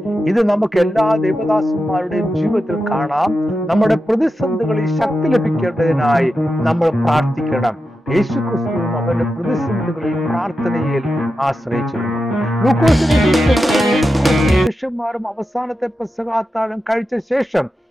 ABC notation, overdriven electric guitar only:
X:1
M:4/4
L:1/16
Q:"Swing 16ths" 1/4=131
K:Ebm
V:1 name="Overdriven electric guitar" clef=bass
A, E, z4 G, z E,3 D E,3 E, | E, z A, G, E, B, z A, A, E, z2 E,2 G, z | A, E, z4 G, z E,3 D E,3 E, | B,, z E, D, B,, F, z E, E, B,, z2 B,,2 D, z |
E, B,, z4 D, z B,,3 A, B,,3 B,, | B,, z E, D, B,, F, z E, E, B,, z2 B,,2 D, z | E, B,, z4 D, z B,,3 A, B,,3 B,, | E, z A, G, E, B, z A, A, E, z2 E,2 G, z |]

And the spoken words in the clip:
ഇത് നമുക്ക് എല്ലാ ദൈവദാസന്മാരുടെയും ജീവിതത്തിൽ കാണാം. നമ്മുടെ പ്രതിസന്ധികളിൽ ശക്തി ലഭിക്കേണ്ടതിനായി നമ്മൾ പ്രാർത്ഥിക്കണം. യേശു ക്രിസ്തുവും അവന്റെ പ്രതിസന്ധികളിൽ പ്രാർത്ഥനയിൽ ആശ്രയിച്ചിരുന്നു. ലൂക്കോസിന്റെ സുവിശേഷത്തിൽ യേശു ക്രിസ്തുവും ശിഷ്യന്മാരും അവസാനത്തെ പെസകാത്താഴം കഴിച്ച ശേഷം